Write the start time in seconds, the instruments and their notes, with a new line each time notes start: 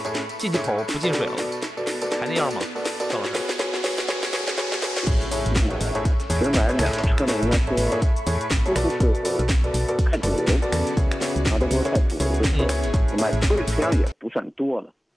Already playing: ambient pad A4 E5 B5 C#6, riser
0.05 upright piano A2 A3 E4 G#4 C#5, closed hi-hat, tambourine
0.14 snare, closed hi-hat, tambourine
0.29 closed hi-hat, tambourine
0.40 open hi-hat
0.54 upright piano A2 A3 E4 G#4 C#5, snare, closed hi-hat, tambourine
0.64 closed hi-hat, tambourine
0.78 tambourine
0.89 ambient pad B3, snare, open hi-hat
1.03 upright piano B2 B3 F#4 A4 D5, closed hi-hat, tambourine
1.13 upright piano B2 B3 F#4 A4 D5, snare, closed hi-hat, tambourine
1.27 tambourine
1.38 upright piano B2 B3 F#4 A4 D5, snare, open hi-hat
1.43 ambient pad D5
1.52 ambient pad F#4, closed hi-hat, tambourine
1.62 snare, closed hi-hat, tambourine
1.77 upright piano B2 B3 F#4 A4 D5, tambourine
1.87 snare, open hi-hat
2.02 upright piano B2 B3 F#4 A4 D5, closed hi-hat, tambourine
2.12 upright piano B2 B3 F#4 A4 D5, snare, closed hi-hat, tambourine
2.26 closed hi-hat, tambourine
2.36 upright piano B2 B3 F#4 A4 D5, snare, open hi-hat
2.51 closed hi-hat, tambourine
2.61 snare, closed hi-hat, tambourine
2.75 upright piano B2 B3 F#4 A4 D5, tambourine
2.85 snare, open hi-hat
3.00 upright piano B2 B3 F#4 A4 D5, closed hi-hat, tambourine
3.10 upright piano B2 B3 F#4 G#4 C#5, ambient pad C#4, snare, closed hi-hat, tambourine
3.24 ambient pad G#4, snare, tambourine
3.35 upright piano B2 B3 F#4 G#4 C#5, snare, open hi-hat
3.49 snare, closed hi-hat, tambourine
3.59 upright piano B2 B3 F#4 G#4 C#5, snare, closed hi-hat, tambourine
3.70 ambient pad C#5, snare
3.74 tambourine
3.84 upright piano B2 B3 F#4 G#4 C#5, snare, open hi-hat
3.98 ambient pad E5, snare, closed hi-hat, tambourine
4.08 upright piano B2 B3 F#4 G#4 C#5, snare, closed hi-hat, tambourine
4.23 snare, open hi-hat, tambourine
4.33 upright piano B2 B3 F#4 G#4 C#5, snare, open hi-hat
4.47 snare, closed hi-hat, tambourine
4.57 upright piano B2 B3 F#4 G#4 C#5, snare, closed hi-hat, tambourine
4.72 snare, tambourine
4.82 upright piano B2 B3 F#4 G#4 C#5, snare, open hi-hat
4.96 snare, closed hi-hat, tambourine
5.07 fm bass A1, upright piano A2 A3 E4 G#4 C#5, ambient pad A4, kick, closed hi-hat, crash, impact, shaker
5.21 closed hi-hat, shaker
5.31 upright piano A2 A3 E4 G#4 C#5, closed hi-hat, open hi-hat, shaker
5.46 fm bass A1, closed hi-hat, shaker
5.56 kick, snare, closed hi-hat, shaker
5.70 upright piano A2 A3 E4 G#4 C#5, closed hi-hat
5.79 fm bass A1, ambient pad B5, closed hi-hat, open hi-hat, shaker
5.95 upright piano A2 A3 E4 G#4 C#5, closed hi-hat, shaker
5.99 ambient pad C#6
6.05 kick, closed hi-hat, shaker
6.20 snare, closed hi-hat, shaker
6.30 fm bass E2, upright piano A2 A3 E4 G#4 C#5, closed hi-hat, open hi-hat, shaker
6.44 closed hi-hat, shaker
6.54 fm bass A1, kick, snare, closed hi-hat, shaker
6.69 upright piano A2 A3 E4 G#4 C#5, closed hi-hat, shaker
6.79 fm bass C#2, upright piano A2 A3 E4 G#4 C#5, finger snap, snare, closed hi-hat, open hi-hat, shaker
6.86 snare, closed hi-hat
6.93 snare, closed hi-hat, shaker
6.99 snare, closed hi-hat
7.04 fm bass A1, upright piano A2 A3 E4 G#4 C#5, kick, closed hi-hat, shaker
7.18 finger snap, closed hi-hat, shaker
7.28 upright piano A2 A3 E4 G#4 C#5, snare, closed hi-hat, open hi-hat, shaker
7.43 fm bass A1, closed hi-hat, shaker
7.52 kick, snare, closed hi-hat, shaker
7.67 upright piano A2 A3 E4 G#4 C#5, closed hi-hat
7.77 fm bass A1, snare, closed hi-hat, open hi-hat, shaker
7.92 upright piano A2 A3 E4 G#4 C#5, snare, closed hi-hat, shaker
8.02 kick, closed hi-hat, shaker
8.16 closed hi-hat, shaker
8.27 fm bass E2, upright piano A2 A3 E4 G#4 C#5, closed hi-hat, open hi-hat, shaker
8.41 closed hi-hat, shaker
8.51 fm bass A1, kick, snare, closed hi-hat, shaker
8.66 upright piano B2 A3 E4 G#4 C#5, closed hi-hat, shaker
8.76 fm bass B1, upright piano B2 B3 F#4 A4 D5, ambient pad B3, finger snap, closed hi-hat, open hi-hat, shaker
8.90 ambient pad F#4, snare, closed hi-hat, shaker
9.00 fm bass B1, upright piano B2 B3 F#4 A4 D5, kick, closed hi-hat, shaker
9.15 closed hi-hat, shaker
9.25 upright piano B2 B3 F#4 A4 D5, closed hi-hat, open hi-hat, shaker
9.37 fm bass B1, ambient pad D5, closed hi-hat, shaker
9.49 kick, snare, closed hi-hat, shaker
9.64 upright piano B2 B3 F#4 A4 D5, closed hi-hat
9.74 fm bass B1, closed hi-hat, open hi-hat, shaker
9.88 upright piano B2 B3 F#4 A4 D5, closed hi-hat, shaker
9.99 kick, closed hi-hat, shaker
10.13 snare, closed hi-hat, shaker
10.23 fm bass F#1, upright piano B2 B3 F#4 A4 D5, closed hi-hat, open hi-hat, shaker
10.38 closed hi-hat, shaker
10.47 fm bass B1, kick, snare, closed hi-hat, shaker
10.62 upright piano B2 B3 F#4 A4 D5, closed hi-hat, shaker
10.72 fm bass E2, upright piano C#3 B3 F#4 A4 D5, finger snap, closed hi-hat, open hi-hat, shaker
10.87 snare, closed hi-hat, shaker
10.97 fm bass C#2, upright piano C#3 B3 E4 G#4 C#5, ambient pad C#4, kick, closed hi-hat, shaker
11.07 ambient pad G#4
11.12 finger snap, closed hi-hat, shaker
11.21 upright piano C#3 B3 E4 G#4 C#5, snare, closed hi-hat, open hi-hat, shaker
11.36 fm bass C#2, closed hi-hat, shaker
11.46 ambient pad C#5, kick, snare, closed hi-hat, shaker
11.61 upright piano C#3 B3 E4 G#4 C#5, closed hi-hat, shaker
11.71 fm bass C#2, snare, closed hi-hat, open hi-hat, shaker
11.85 upright piano C#3 B3 E4 G#4 C#5, ambient pad E5, snare, closed hi-hat, shaker
11.95 kick, closed hi-hat, shaker
12.10 open hi-hat, shaker
12.20 fm bass C#2, upright piano C#3 B3 E4 G#4 C#5, closed hi-hat, open hi-hat, shaker
12.34 closed hi-hat, shaker
12.44 kick, snare, closed hi-hat, shaker
12.59 upright piano C#3 B3 E4 G#4 C#5, closed hi-hat, shaker
12.69 upright piano B3 E4 G#4 C#5, finger snap, closed hi-hat, open hi-hat, shaker
12.84 fm bass G#1, snare, closed hi-hat, shaker
12.94 fm bass A1, upright piano A2 A3 E4 G#4 C#5, ambient pad A4, kick, closed hi-hat, shaker
13.08 closed hi-hat, shaker
13.18 upright piano A2 A3 E4 G#4 C#5, closed hi-hat, open hi-hat, shaker
13.23 ambient pad B5
13.33 fm bass A1, closed hi-hat, shaker
13.41 ambient pad C#6, kick, snare, closed hi-hat, shaker
13.57 upright piano A2 A3 E4 G#4 C#5, closed hi-hat
13.67 fm bass A1, closed hi-hat, open hi-hat, shaker
13.82 upright piano A2 A3 E4 G#4 C#5, closed hi-hat, shaker
13.92 kick, closed hi-hat, shaker
14.07 snare, closed hi-hat, shaker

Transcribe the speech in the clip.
进气口不进水了吧？还那样吗？赵老师？嗯。其实买两个车呢，应该说都不是太主流，啊，都不是太主流的车。买途锐实际上也不算多了，